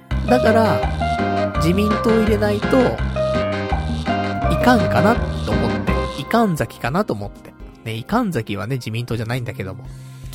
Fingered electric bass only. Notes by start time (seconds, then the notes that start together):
0.11 C2
0.47 G2
0.83 D#2
1.19 G2
1.55 F2
1.91 C2
2.27 G#2
2.63 C2
2.99 C2
3.35 G2
3.71 D#2
4.08 G2
4.44 C2
4.79 G2
5.16 D#2
5.53 G2
5.89 C2